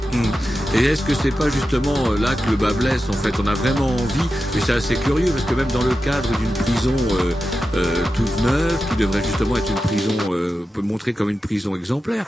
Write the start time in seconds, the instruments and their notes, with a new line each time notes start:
Already playing: synth drone G2, ambient pad G4 D5 A5
0.02 analog synth bass G1, synth arpeggio sound G4, closed hi-hat, tambourine
0.13 analog synth bass G1, closed hi-hat, open hi-hat
0.24 analog synth bass G1, synth arpeggio sound F3, closed hi-hat, tambourine
0.34 kick, clap, closed hi-hat, tambourine
0.45 analog synth bass G1, synth arpeggio sound G3, closed hi-hat, tambourine
0.55 analog synth bass G1, synth arpeggio sound G3, closed hi-hat, open hi-hat
0.67 analog synth bass G1, synth arpeggio sound A#3, closed hi-hat, tambourine
0.77 kick, snare, clap, closed hi-hat, tambourine
0.88 analog synth bass G1, synth arpeggio sound G4, closed hi-hat, tambourine
0.98 analog synth bass G1, synth arpeggio sound G3, closed hi-hat, open hi-hat
1.10 analog synth bass G1, closed hi-hat, tambourine
1.20 kick, clap, closed hi-hat, tambourine
1.31 analog synth bass G1, synth arpeggio sound G3, closed hi-hat, tambourine
1.41 analog synth bass F1, synth arpeggio sound D4, closed hi-hat, open hi-hat
1.52 analog synth bass G1, synth arpeggio sound A#3, snare, closed hi-hat, tambourine
1.62 synth arpeggio sound G4, kick, snare, clap, closed hi-hat, tambourine
1.74 analog synth bass G1, synth arpeggio sound G4, closed hi-hat, tambourine
1.84 analog synth bass G1, closed hi-hat, open hi-hat
1.95 analog synth bass G1, synth arpeggio sound F3, closed hi-hat, tambourine
2.05 kick, clap, closed hi-hat, tambourine
2.17 analog synth bass G1, synth arpeggio sound G3, snare, closed hi-hat, tambourine
2.27 analog synth bass G1, synth arpeggio sound G3, closed hi-hat, open hi-hat
2.38 analog synth bass G1, synth arpeggio sound A#3, closed hi-hat, tambourine
2.48 kick, snare, clap, closed hi-hat, tambourine
2.59 analog synth bass G1, synth arpeggio sound G4, snare, closed hi-hat, tambourine
2.70 analog synth bass G1, synth arpeggio sound G3, closed hi-hat, open hi-hat
2.81 analog synth bass G1, closed hi-hat, tambourine
2.91 kick, clap, closed hi-hat, tambourine
3.02 analog synth bass G1, synth arpeggio sound G3, snare, closed hi-hat, tambourine
3.12 analog synth bass F1, synth arpeggio sound G3, closed hi-hat, open hi-hat
3.24 analog synth bass G1, synth arpeggio sound G3, closed hi-hat, tambourine
3.34 synth arpeggio sound G4, kick, snare, clap, closed hi-hat, tambourine
3.45 analog synth bass G1, synth arpeggio sound G3, closed hi-hat, tambourine
3.55 analog synth bass G1, closed hi-hat, open hi-hat
3.67 analog synth bass G1, synth arpeggio sound G3, closed hi-hat, tambourine
3.77 kick, clap, closed hi-hat, ride, tambourine
3.88 analog synth bass G1, synth arpeggio sound G3, closed hi-hat, ride, tambourine
3.98 analog synth bass G1, synth arpeggio sound G3, closed hi-hat, open hi-hat, ride
4.10 analog synth bass G1, synth arpeggio sound A#3, closed hi-hat, ride, tambourine
4.20 kick, snare, clap, closed hi-hat, ride, tambourine
4.31 analog synth bass G1, synth arpeggio sound G4, closed hi-hat, ride, tambourine
4.41 analog synth bass G1, synth arpeggio sound G3, closed hi-hat, open hi-hat, ride
4.52 analog synth bass G1, closed hi-hat, ride, tambourine
4.62 kick, clap, closed hi-hat, ride, tambourine
4.74 analog synth bass G1, synth arpeggio sound G3, closed hi-hat, ride, tambourine
4.84 analog synth bass F1, synth arpeggio sound D4, closed hi-hat, open hi-hat, ride
4.95 analog synth bass G1, synth arpeggio sound A#3, snare, closed hi-hat, ride, tambourine
5.05 synth arpeggio sound G4, kick, snare, clap, closed hi-hat, ride, tambourine
5.17 analog synth bass G1, synth arpeggio sound G4, closed hi-hat, ride, tambourine
5.27 analog synth bass G1, closed hi-hat, open hi-hat, ride
5.38 analog synth bass G1, synth arpeggio sound F3, closed hi-hat, ride, tambourine
5.48 kick, clap, closed hi-hat, ride, tambourine
5.59 analog synth bass G1, synth arpeggio sound G3, snare, closed hi-hat, ride, tambourine
5.70 analog synth bass G1, synth arpeggio sound G3, closed hi-hat, open hi-hat, ride
5.81 analog synth bass G1, synth arpeggio sound A#3, closed hi-hat, ride, tambourine
5.91 kick, snare, clap, closed hi-hat, ride, tambourine
6.02 analog synth bass G1, synth arpeggio sound G4, snare, closed hi-hat, ride, tambourine
6.12 analog synth bass G1, synth arpeggio sound G3, closed hi-hat, open hi-hat, ride
6.24 analog synth bass G1, closed hi-hat, ride, tambourine
6.34 kick, clap, closed hi-hat, ride
6.45 analog synth bass G1, synth arpeggio sound G3, snare, closed hi-hat, ride, tambourine
6.55 analog synth bass F1, synth arpeggio sound D4, closed hi-hat, open hi-hat, ride
6.67 analog synth bass G1, synth arpeggio sound A#3, closed hi-hat, ride, tambourine
6.77 synth arpeggio sound G4, kick, snare, clap, closed hi-hat, ride
6.88 analog synth bass G1, synth arpeggio sound G4, closed hi-hat, ride, tambourine
6.98 analog synth bass G1, closed hi-hat, open hi-hat, ride
7.09 analog synth bass G1, synth arpeggio sound F3, closed hi-hat, ride, tambourine
7.20 kick, clap, closed hi-hat, ride
7.31 analog synth bass G1, synth arpeggio sound G3, closed hi-hat, ride, tambourine
7.41 analog synth bass G1, synth arpeggio sound G3, closed hi-hat, open hi-hat, ride
7.52 analog synth bass G1, synth arpeggio sound A#3, closed hi-hat, ride, tambourine
7.62 kick, snare, clap, closed hi-hat, ride, tambourine
7.74 analog synth bass G1, synth arpeggio sound G4, closed hi-hat, ride, tambourine
7.84 analog synth bass G1, synth arpeggio sound G3, closed hi-hat, open hi-hat, ride
7.95 analog synth bass G1, closed hi-hat, ride, tambourine
8.05 kick, clap, closed hi-hat, ride, tambourine
8.17 analog synth bass G1, synth arpeggio sound G3, closed hi-hat, ride, tambourine
8.27 analog synth bass F1, synth arpeggio sound D4, closed hi-hat, open hi-hat, ride
8.38 analog synth bass G1, synth arpeggio sound A#3, snare, closed hi-hat, ride, tambourine
8.48 synth arpeggio sound G4, kick, snare, clap, closed hi-hat, ride, tambourine
8.59 analog synth bass G1, synth arpeggio sound G4, closed hi-hat, ride, tambourine
8.70 analog synth bass G1, closed hi-hat, open hi-hat, ride
8.81 analog synth bass G1, synth arpeggio sound F3, closed hi-hat, ride, tambourine
8.91 kick, clap, closed hi-hat, ride
9.02 analog synth bass G1, synth arpeggio sound G3, snare, closed hi-hat, ride, tambourine
9.12 analog synth bass G1, synth arpeggio sound G3, closed hi-hat, open hi-hat, ride
9.24 analog synth bass G1, synth arpeggio sound A#3, closed hi-hat, ride, tambourine
9.34 kick, snare, clap, closed hi-hat, ride, tambourine
9.45 analog synth bass G1, synth arpeggio sound G4, snare, closed hi-hat, ride, tambourine
9.55 analog synth bass G1, synth arpeggio sound G3, closed hi-hat, open hi-hat, ride
9.67 analog synth bass G1, closed hi-hat, ride, tambourine
9.77 snare, clap, closed hi-hat, ride, tambourine
9.82 snare, closed hi-hat
9.88 synth arpeggio sound G3, snare, closed hi-hat, ride, tambourine
9.93 snare, closed hi-hat
9.98 synth arpeggio sound D4, snare, closed hi-hat, open hi-hat, ride
10.09 synth arpeggio sound A#3, snare, closed hi-hat, ride, tambourine
10.20 synth arpeggio sound G4, snare, clap, closed hi-hat, ride, tambourine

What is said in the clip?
Hmm. Et est-ce que c'est pas justement euh, là que le bas blesse en fait? On a vraiment envie, et c'est assez curieux parce que même dans le cadre d'une prison euh, euh, toute neuve, qui devrait justement être une prison, euh, montrer comme une prison exemplaire,